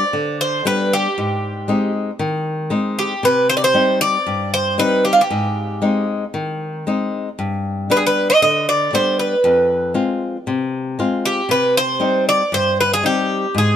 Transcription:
Already playing: D5
0.13 D3
0.41 C5
0.65 G3 B3 D4 B4
0.93 G4
1.18 G#2
1.68 G#3 C4 D#4
2.19 D#3
2.70 G#3 C4 D#4
2.99 G4
3.23 C3 B4
3.49 C5
3.57 D5
3.64 C5
3.74 G3 C4 D#4
4.01 D5
4.27 G2
4.54 C5
4.78 G3 C4 D#4 B4
5.05 G4
5.13 F4
5.21 G4
5.30 G#2
5.82 G#3 C4 D#4
6.34 D#3
6.87 G#3 C4 D#4
7.39 G2
7.90 G3 B3 D4 B4
7.97 G#4
8.07 B4
8.30 D#5
8.42 D3 D#5
8.69 D5
8.93 G3 B3 D4 C5
9.19 B4
9.44 F2
9.94 G#3 C4 F4
10.47 C3
10.99 G#3 C4 F4
11.26 G4
11.49 C3 B4
11.77 C5
12.00 G3 C4 D#4
12.29 D5
12.52 G2 C5
12.81 B4
12.93 G#4
13.03 G3 C4 D#4 G4
13.55 G#2 G#4

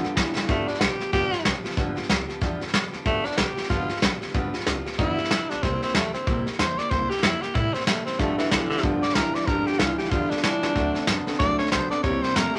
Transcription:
Already playing: G2 D3 B3
0.03 F3 B3 F4 G4, muted upright bass stroke, snare
0.16 G2 E3 F3 B3 F4 G4, kick, snare, hi-hat pedal
0.35 E2 G2 E3 F3 B3 F4 G4, snare
0.48 G1 G2 D3 F3 A3 B3 F4 G4, kick, snare
0.68 F3 B3 D4 F4 G4, muted upright bass stroke, snare
0.75 snare
0.80 B1 F3 B3 F4 G4, snare, hi-hat pedal
0.99 F3 B3 F4 G4, muted upright bass stroke, snare
1.12 F1 G2 D3 F3 B3 F4 G4, kick, snare
1.32 F3 B3 F4 G4, muted upright bass stroke, snare
1.39 snare
1.45 B1 F3 B3 G4, snare, hi-hat pedal
1.64 F3 B3 F4 G4, muted upright bass stroke, snare
1.71 snare
1.77 G1 G2 D3 F3 B3 F4 G4, kick, snare
1.96 F3 B3 F4 G4, muted upright bass stroke, snare
2.03 snare
2.08 C2 F3 B3 F4 G4, snare, hi-hat pedal
2.28 F3 B3 F4 G4, snare
2.41 E2 G2 D3 F3 B3 F4 G4, kick, snare
2.60 F3 B3 F4 G4, muted upright bass stroke, snare
2.67 snare
2.73 F2 F3 B3 F4 G4, snare, hi-hat pedal
2.92 E2 F3 B3 F4 G4, snare
3.05 G1 G2 D3 F3 A3 B3 F4 G4, kick, snare
3.24 F3 B3 D4 F4 G4, muted upright bass stroke, snare
3.31 snare
3.37 B1 F3 B3 F4 G4, snare, hi-hat pedal
3.56 F3 B3 F4 G4, muted upright bass stroke, snare
3.63 snare
3.69 F1 G2 D3 F3 B3 F4 G4, kick, snare
3.88 F3 B3 F4 G4, snare
3.96 snare
4.01 B1 F3 B3 G4, snare, hi-hat pedal
4.20 F3 B3 F4 G4, muted upright bass stroke, snare
4.28 snare
4.34 G1 G2 D3 F3 B3 F4 G4, kick, snare
4.53 F3 B3 F4 G4, muted upright bass stroke, snare
4.60 snare
4.66 C2 F3 B3 F4 G4, snare, hi-hat pedal
4.85 F3 B3 F4 G4, snare
4.92 snare
4.98 E2 G2 D3 F3 B3 E4 F4 G4, kick, snare
5.17 F3 B3 F4 G4, snare
5.24 snare
5.30 F2 F3 B3 F4 G4, snare, hi-hat pedal
5.49 B1 F3 B3 D4 F4 G4, snare
5.63 C2 C3 G3 A#3 C4 E4 G4, kick, snare
5.82 A#3 C4 E4 G4, snare
5.89 snare
5.94 E2 G3 A3 A#3 E4 G4, snare, hi-hat pedal
6.14 A#3 C4 E4 G4, muted upright bass stroke, snare
6.27 A#1 C3 G3 A#3 E4 G4, kick, snare
6.46 A#3 E4 G4, snare
6.53 snare
6.59 E2 G3 A#3 E4 G4 C5, snare, hi-hat pedal
6.78 A#3 E4 G4 D5, muted upright bass stroke, snare
6.90 C2 C3 G3 A#3 E4 G4 C5, kick, snare
7.10 A#3 E4 G4, muted upright bass stroke, snare
7.17 snare
7.23 F2 G3 A#3 E4 G4, snare, hi-hat pedal
7.42 A#3 E4 G4, muted upright bass stroke, snare
7.55 A2 C3 G3 A#3 E4 G4, kick, snare
7.74 A#3 C4 E4 G4, snare
7.81 snare
7.87 A#2 G3 A3 A#3 E4 G4, snare, hi-hat pedal
8.06 A1 A#3 C4 E4 G4, snare
8.13 snare
8.19 G1 G2 D3 F3 A3 B3 F4 G4, kick, snare
8.38 E3 F3 B3 F4 G4, muted upright bass stroke, snare
8.45 snare
8.50 B1 G2 D3 E3 F3 B3 F4 G4, snare, hi-hat pedal
8.70 G2 D3 E3 F3 B3 F4 G4, muted upright bass stroke, snare
8.77 snare
8.83 F1 G2 D3 F3 B3 F4 G4, kick, snare
9.02 F3 B3 F4 G4 D5, muted upright bass stroke, snare
9.09 snare
9.15 B1 G2 E3 F3 B3 F4 G4 A#4, snare, hi-hat pedal
9.34 G2 E3 F3 B3 F4 G4 D5, muted upright bass stroke, snare
9.41 snare
9.47 G1 G2 D3 F3 B3 F4 G4 A#4, kick, snare
9.66 F3 B3 F4 G4, muted upright bass stroke, snare
9.73 snare
9.79 C2 G2 E3 F3 B3 F4 G4, snare, hi-hat pedal
9.98 G2 E3 F3 B3 F4 G4, snare
10.05 snare
10.10 E2 G2 D3 F3 B3 F4 G4, kick, snare
10.30 F3 B3 D4 F4 G4, muted upright bass stroke, snare
10.37 snare
10.43 F2 G2 E3 F3 B3 D4 F4 G4, snare, hi-hat pedal
10.62 E2 G2 E3 F3 B3 F4 G4, snare
10.75 D2 D3 F#3 A3 C4 D4 A4, kick, snare
10.94 C4 D4 A4, snare
11.01 snare
11.07 F#2 D3 F#3 B3 C4 D4 A4, snare, hi-hat pedal
11.27 D3 B3 C4 D4 A4, muted upright bass stroke, snare
11.34 snare
11.39 C2 D3 F#3 A3 C4 D4 A4 D5, kick, snare
11.58 C4 D4 A4 C#5, snare
11.66 snare
11.71 B1 D3 F#3 B3 C4 D4 A4 C5, snare, hi-hat pedal
11.90 D3 B3 C4 D4 A4 D5, muted upright bass stroke, snare
12.03 C2 C3 G3 A#3 E4 G4 C#5, kick, snare
12.22 A#3 E4 G4 C5, snare
12.30 snare
12.35 F2 C3 G3 A3 A#3 E4 G4 A#4, snare, hi-hat pedal
12.54 C3 G4

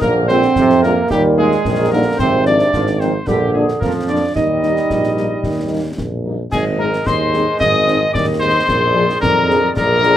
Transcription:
0.01 A#1 D3 A#3 A#4, concert bass drum, snare
0.28 G#3 C4 D4 F4 C5, snare
0.42 snare
0.56 F2 C3, concert bass drum, snare
0.70 snare
0.82 G#3 A#3 D4 F4 A#4, snare
1.09 D#2 A#2 G3 G4, concert bass drum, snare
1.37 G3 G#3 A#3 D#4 G#4
1.51 snare
1.64 A#1 D#3, concert bass drum, snare
1.91 D3 G3 A#3 D#4 A#4
2.17 G#1 C3 C4 C5, concert bass drum, snare, crash
2.45 F3 C4 D4 D5, snare
2.59 snare
2.72 G#1 F3, concert bass drum, snare
2.87 snare
2.99 D#3 F3 C4 C5, snare
3.26 A#1 D3 G3 G4, concert bass drum, snare
3.53 F3 G#3 A#3 D4 G#4
3.69 snare
3.80 F2 F3 A#3 A#4, concert bass drum, snare
4.08 F3 A#3 D4 D5
4.35 D#2 G3 D#4 D#5, concert bass drum, snare
4.62 G3 A#3 D#4, snare
4.76 snare
4.90 A#1, concert bass drum, snare
5.03 snare
5.16 G3 A#3 D#4, snare
5.44 D#2, concert bass drum, snare
5.70 G3 A#3 D#4
5.98 A#1, concert bass drum, snare
6.25 G3 A#3 D#4
6.51 G#1 D#3 G#3 G#4 D#5 G#5, concert bass drum, snare, crash
6.78 G#3 C4 D#4 A#4 A#5
6.93 snare
7.06 D#2 G#4 C5 D#5 C6, concert bass drum, snare
7.33 G#3 C4 D#4, snare
7.59 G#1 G#4 D#5 D#6, concert bass drum, snare
7.87 G#3 C4 D#4, snare
8.13 D#2 D5 D6, concert bass drum, snare
8.40 G#3 C4 D#4 C5 C6
8.67 A#1 G#3 G#4 D5, concert bass drum, snare
8.95 F3 D4 G#4
9.10 snare
9.21 F2 G#4 A#4 D5 A#5, concert bass drum, snare
9.49 F3 D4 G#4, snare
9.76 A#1 D3 G#4 A#4 D5 A#5, concert bass drum, snare
10.03 F3 D4 G#4, snare

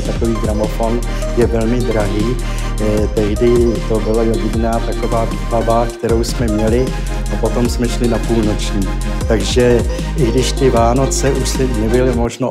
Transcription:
Already playing: D#1 A#3 D#4 G4 D5 G5
0.05 snare, closed hi-hat
0.16 kick
0.25 D#5, closed hi-hat
0.35 D#1 A#3 D#4 G4 D5 C6
0.44 kick, open hi-hat
0.49 closed hi-hat
0.54 C5
0.63 D#1 A#3 D#4 G4 D5 C6, snare, closed hi-hat
0.83 closed hi-hat
1.03 closed hi-hat
1.22 D#5, closed hi-hat
1.41 D#1 D#4 A#4 D5 G5, kick, closed hi-hat
1.61 closed hi-hat
1.80 G4, closed hi-hat
1.91 D#1 A#3 D#4 G4 D5 C6
2.00 snare, open hi-hat
2.05 closed hi-hat
2.10 F4
2.19 D#1 A#3 D#4 G4 D5 C6, snare, closed hi-hat
2.39 closed hi-hat
2.58 closed hi-hat
2.78 closed hi-hat
2.97 D#1 G4 C5 G5, kick, closed hi-hat
3.17 snare, closed hi-hat
3.27 kick
3.36 D#5, closed hi-hat
3.47 D#1 A#3 D#4 G4 D5 C6
3.56 kick, open hi-hat
3.61 closed hi-hat
3.66 C5
3.75 D#1 A#3 D#4 G4 D5 C6, snare, closed hi-hat
3.95 closed hi-hat
4.05 A#4
4.14 A#4, closed hi-hat
4.34 F4, closed hi-hat
4.53 D#1 A#3 D#4 F4 G4 D5 G5, kick, closed hi-hat
4.73 closed hi-hat
4.83 F4
4.92 F4, closed hi-hat
5.02 D#1 A#3 D#4 G4 D5 C6
5.12 snare, open hi-hat
5.17 closed hi-hat
5.31 D#1 A#3 D#4 G4 D5 C6, snare, closed hi-hat
5.51 closed hi-hat
5.61 D#1 A#3 D#4 G4 D5 G5
5.70 F4, closed hi-hat
5.90 closed hi-hat
6.09 F1 G#3 D#4 F4 C5 F5, kick, closed hi-hat
6.29 snare, closed hi-hat
6.39 kick
6.48 D#5, closed hi-hat
6.58 F1 G#3 D#4 F4 C5 G#5
6.67 kick, open hi-hat
6.73 closed hi-hat
6.78 C5
6.87 F1 G#3 D#4 F4 C5 G#5, snare, closed hi-hat
7.07 closed hi-hat
7.26 closed hi-hat
7.45 D#5, closed hi-hat
7.65 F1 G#3 D#4 F4 A#4 C5 F5, kick, closed hi-hat
7.84 closed hi-hat
8.04 G4, closed hi-hat
8.14 F1 G#3 D#4 F4 C5 G#5
8.23 snare, open hi-hat
8.29 closed hi-hat
8.34 F4
8.43 F1 G#3 D#4 F4 C5 G#5, snare, closed hi-hat
8.62 closed hi-hat
8.82 closed hi-hat
9.01 closed hi-hat
9.21 G#1 C5 G5, kick, closed hi-hat
9.40 snare, closed hi-hat
9.51 kick
9.60 D#5, closed hi-hat
9.70 G#1 G#3 D#4 G4 C5 A#5
9.79 kick, open hi-hat
9.84 closed hi-hat
9.89 C5
9.99 G#1 G#3 D#4 G4 C5 A#5, snare, closed hi-hat
10.18 closed hi-hat
10.28 A#4
10.37 A#4, closed hi-hat
10.57 F4, closed hi-hat
10.76 G#1 F4 G5, kick, closed hi-hat
10.96 closed hi-hat
11.06 F4
11.16 F4, closed hi-hat
11.26 G#1 G#3 D#4 G4 C5 A#5
11.35 snare, open hi-hat
11.40 closed hi-hat
11.55 G#1 G#3 D#4 G4 C5 A#5, snare, closed hi-hat
11.74 closed hi-hat
11.84 G#1 G#3 D#4 G4 C5 G5
11.94 F4, closed hi-hat
12.13 kick, closed hi-hat

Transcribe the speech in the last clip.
takový gramofon je velmi drahý. Eh, tehdy to byla jediná taková výbava, kterou jsme měli a potom jsme šli na půlnoční. Takže i když ty Vánoce už nebyly možno